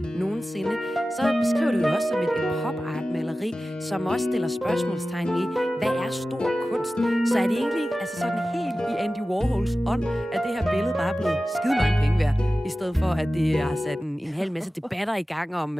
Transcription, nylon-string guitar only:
\new Staff \with { instrumentName = "Nylon-string guitar" } { \time 4/4 \key ees \minor \tempo 4 = 103 ees4 <ees' ges' bes'>4 bes4 <ees' ges' bes'>4 | dis4 <b dis' fis'>4 dis4 <b dis' fis'>4 | f4 <c' f' a'>4 c4 <c' f' a'>4 | bes4 <aes' bes' d''>4 f4 <aes' bes' d''>4 |
bes4 <aes' bes' des''>4 f4 <aes' bes' des''>4 | aes4 <ges' aes' ces''>4 ees4 <ges' aes' ces''>4 | }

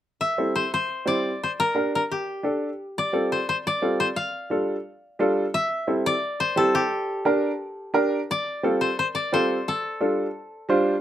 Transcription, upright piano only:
\new Staff \with { instrumentName = "Upright piano" } { \time 4/4 \key a \phrygian \tempo 4 = 174 r4 <g c' e' a'>8 r4. <g c' e' c''>8 r8 | r4 <d' g' bes'>8 r4. <d' g' a'>8 r8 | r4 <g c' f' a'>8 r4. <g c' f' a'>8 r8 | r4 <g d' f' a'>8 r4. <g d' f' a'>8 r8 |
r4 <g c' e' a'>8 r4. <g c' e' g'>8 r8 | r4 <d' g' bes'>8 r4. <d' g' bes'>8 r8 | r4 <g c' f' a'>8 r4. <g c' f' a'>8 r8 | r4 <g d' f' a'>8 r4. <g d' f' c''>8 r8 | }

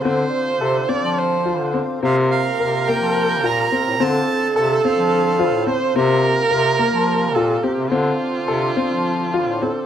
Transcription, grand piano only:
\new Staff \with { instrumentName = "Grand piano" } { \time 7/8 \key d \phrygian \tempo 4 = 106 c'4 a'8 c'4 f'8 c'8 | c'4 bes'8 bes4 f'8 c'8 | c'4 a'8 c'4 f'8 c'8 | c'4 bes'8 bes4 f'8 c'8 |
c'4 a'8 c'4 f'8 c'8 | }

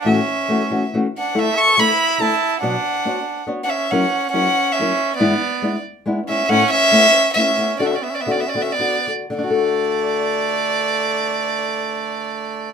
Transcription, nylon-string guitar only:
\new Staff \with { instrumentName = "Nylon-string guitar" } { \time 3/4 \key d \major \tempo 4 = 139 <a, e a cis' fis'>8 r8 <e a cis' fis'>8 <e a cis' fis'>8 <e a cis' fis'>8 r8 | <d a e' a'>8 r8 <d a e' a'>8 r8 <d a e' a'>8 r8 | <b, fis b d' fis' cis''>8 r8 <b d' fis' cis''>8 r8 <b d' fis' cis''>8 r8 | <fis cis' e' ais'>8 r8 <fis cis' e' ais'>8 r8 <fis cis' e' ais'>8 r8 |
<gis, e gis b d' e'>8 r8 <gis b d' e'>8 r8 <gis b d' e'>8 <gis b d' e'>8 | <a, a b cis' e'>8 r8 <a b cis' e'>8 r8 <a b cis' e'>8 <a b cis' e'>8 | <d d' fis' a'>8 r8 <d d' fis' a'>8 <d d' fis' a'>8 <d d' fis' a'>8 <d d' fis' a'>8 | <d d' fis' a'>2.~ |
<d d' fis' a'>2. | }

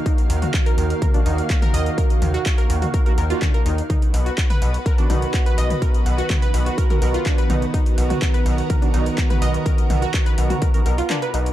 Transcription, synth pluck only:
\new Staff \with { instrumentName = "Synth pluck" } { \time 4/4 \key ces \lydian \tempo 4 = 125 ees'16 r8 ges'16 r16 bes'16 r8 bes'16 d'16 ees'16 r8 bes'16 ees''16 r16 | bes'16 r8 ges'16 r16 bes'16 r16 ges'16 bes'16 bes'16 bes'16 f'16 d'16 bes'16 ees'16 r16 | dis'16 r8 fis'16 r16 b'16 r8 bes'16 d'16 dis'16 r8 b'16 dis''16 r16 | bes'16 r8 fis'16 r16 b'16 r16 fis'16 bes'16 bes'16 bes'16 f'16 d'16 b'16 dis'16 r16 |
dis'16 r8 fis'16 r16 b'16 r8 bes'16 d'16 dis'16 r8 b'16 dis''16 r16 | bes'16 r8 fis'16 r16 b'16 r16 fis'16 bes'16 bes'16 bes'16 f'16 d'16 b'16 dis'16 r16 | }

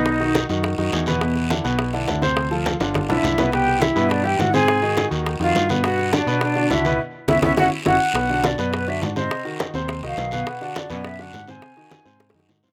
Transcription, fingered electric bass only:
\new Staff \with { instrumentName = "Fingered electric bass" } { \clef bass \time 4/4 \key b \phrygian \tempo 4 = 208 b,,4. fis,4 fis,8 e,4~ | e,4. b,,4. d,4~ | d,4. g,,4 b,,8 c,4~ | c,4. g,4. aes,4~ |
aes,4. ees,4 f,8 g,4~ | g,4. b,4. cis,4 | r4 cis,8 cis,8 fis,,8 r8 fis,,8 r8 | b,,4. fis,4. aes,4 |
r4. ees,4 c,8 b,,4 | r4. fis,4. aes,4 | r4. aes,4 ges,8 aes,4 | }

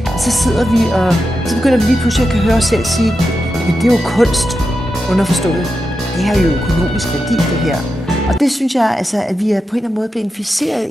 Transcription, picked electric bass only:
\new Staff \with { instrumentName = "Picked electric bass" } { \clef bass \time 6/8 \key e \mixolydian \tempo 4. = 57 e,,8 e,,8 e,,8 e,,8 e,8 e,,8 | e,,8 e,,8 e,,8 e,,8 e,8 bes,,8 | b,,8 b,,8 b,,8 b,,8 b,,8 b,,8 | b,,8 b,,8 b,,8 b,,8 b,,8 cis,8 | }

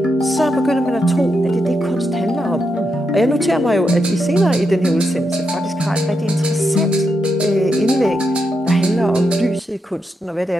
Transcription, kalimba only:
<<
  \new Staff \with { instrumentName = "Kalimba" } { \time 12/8 \key f \mixolydian \tempo 4. = 125 <g' ees''>8 g''8 a''4 g''8 ees''4 f'8 g'4 d''8 f'8~ | f'8 f''8 g''4 f''8 d''4 d'8 ees'4 bes'8 d'8~ | d'8 c''8 d''4 c''8 a'4 c''8 d''4 a''8 c''8~ | c''8 bes'8 c''4 bes'8 g'4 g'8 a'4 ees''8 g'8~ |
g'8 g''8 a''4 g''8 ees''4 f'8 g'4 d''4 | }
  \new Staff \with { instrumentName = "Kalimba" } { \time 12/8 \key f \mixolydian c'4 r8 c'4 r8 f4 r8 a'4 r8 | bes4 r8 bes4 r8 d4 r8 f'4 r8 | f4 r8 f4 r8 c'4 r8 ees''4 r8 | ees4 r8 ees4 r8 g4 r8 bes'4 r8 |
c'4 r8 c'4 r8 f4 r8 a'4 r8 | }
>>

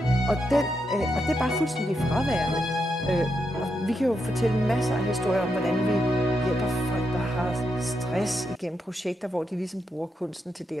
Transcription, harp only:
\new Staff \with { instrumentName = "Harp" } { \time 4/4 \key b \major \tempo 4 = 108 << { <b fis' dis''>1 | r1 | <b, b dis' fis' dis''>1~ | <b, b dis' fis' dis''>1 | } \\ { \tuplet 3/2 { b,8 b8 dis''8 b'8 dis''8 fis'8 dis8 b8 b'8 fis'8 b'8 fis'8 } | \tuplet 3/2 { e8 e'8 b'8 e''8 b'8 e'8 fis,8 ais8 fis'8 ais'8 fis'8 e'8 } | r1 | r1 | } >> }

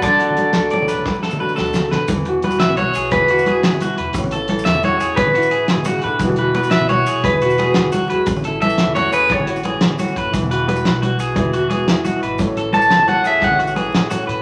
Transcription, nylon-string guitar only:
\new Staff \with { instrumentName = "Nylon-string guitar" } { \time 12/8 \key a \major \tempo 4. = 116 << { r8 a8 d'8 a8 d'8 a4 a8 d'2 | e'8 fis'2~ fis'8 e'8 fis'4 cis'16 e'4~ e'16 | cis'8 e'4 cis'4. cis'8 e'2~ e'8 | <b e' fis'>8 fis'4 e'4. e'8 fis'2~ fis'8 |
cis'8 e'4 cis'4. cis'8 e'4 cis'4. | e'8 fis'4 e'4. e'8 fis'4 e'4. | cis'8 e'4 cis'4. cis'8 e'4 cis'4. | } \\ { d4 fis4 a,4 d4 fis8 b,8 cis8 d8 | e4 b4 b,4 e4 b4 b,4 | a,4 e4 a,4 r4 e8 b,8 cis8 d8 | e4 b4 b,4 r4 b8 e8 fis8 gis8 |
r4 e4 a,4 a,4 e4 a,4 | e4 b4 b,4 e4 b4 b,4 | a,4 e4 a,4 a,4 e4 a,4 | } >> }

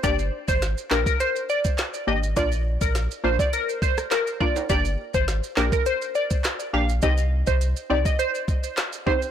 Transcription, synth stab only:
\new Staff \with { instrumentName = "Synth stab" } { \time 4/4 \key g \phrygian \tempo 4 = 103 <bes d' g'>4 r8 <bes d' g'>8 r4. <bes d' g'>8 | <bes d' f'>4 r8 <bes d' f'>8 r4. <bes d' f'>8 | <bes d' g'>4 r8 <bes d' g'>8 r4. <bes d' g'>8 | <c' ees' g'>4 r8 <c' ees' g'>8 r4. <c' ees' g'>8 | }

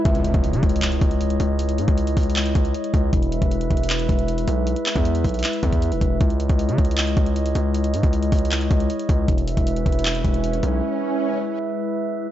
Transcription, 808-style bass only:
\new Staff \with { instrumentName = "808-style bass" } { \clef bass \time 4/4 \key cis \minor \tempo 4 = 156 cis,8. cis,8 cis16 cis,4 cis,4 cis,8~ | cis,8 gis,16 cis,8. cis,4 cis,8 r8 cis,8 | e,,8. e,,8. e,,4 e,,4 b,,8~ | b,,16 r8 e,8. b,,8 r8 e,8. dis,,16 e,,8 |
cis,8. cis,8 cis16 cis,4 cis,4 cis,8~ | cis,8 gis,16 cis,8. cis,4 cis,8 r8 cis,8 | e,,8. e,,8. e,,4 e,,4 b,,8 | r1 | }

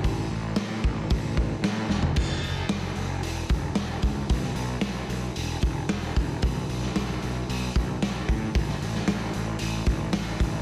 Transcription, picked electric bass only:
\new Staff \with { instrumentName = "Picked electric bass" } { \clef bass \time 4/4 \key cis \minor \tempo 4 = 113 a,,8 a,,8 a,8 a,,8 a,,4 a,8 e,,8 | fis,,8 fis,,8 fis,,8 fis,,8 e,,8 e,,8 e,,8 cis,8 | b,,8 b,,8 b,,8 b,,8 e,,8 e,,8 e,,8 e,,8 | b,,8 b,,8 b,,8 b,,8 b,,8 b,,8 b,,8 a,8 |
a,,8 a,,8 a,,8 a,,8 a,,8 a,,8 a,,8 a,,8 | }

